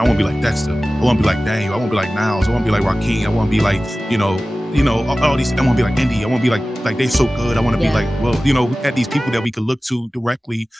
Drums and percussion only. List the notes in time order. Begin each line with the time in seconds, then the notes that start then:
0.06 kick, crash
0.46 ride
0.85 ride
1.24 snare, ride
1.64 ride
2.03 ride
2.42 kick, ride
2.81 ride
3.21 ride
3.60 snare, ride
3.99 ride
4.38 ride
4.78 kick, ride
5.17 ride
5.57 ride
5.97 snare, ride
6.36 ride
6.76 ride
7.15 kick, ride
7.54 ride
7.93 ride
8.33 snare, ride
8.73 ride
9.12 ride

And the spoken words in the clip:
I want to be like Dexter. I want to be like Daniel. I want to be like Niles. I want to be like Joaquin. I want to be like, you know, you know, all, all these, I want to be like Indy. I want to be like, like they're so good. I want to Yeah. be like, well, you know, we had these people that we could look to directly